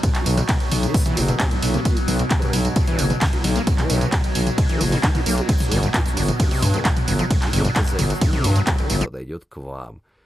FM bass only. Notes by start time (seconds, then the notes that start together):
0.26 B1
0.72 B1
1.17 F#1
1.62 B1
2.08 B1
2.53 B1
2.99 F#1
3.44 B1
3.90 B1
4.35 B1
4.81 F#1
5.26 B1
5.71 G1
6.17 G1
6.62 G2
7.08 G1
7.53 G1
7.99 G1
8.44 G2
8.90 G1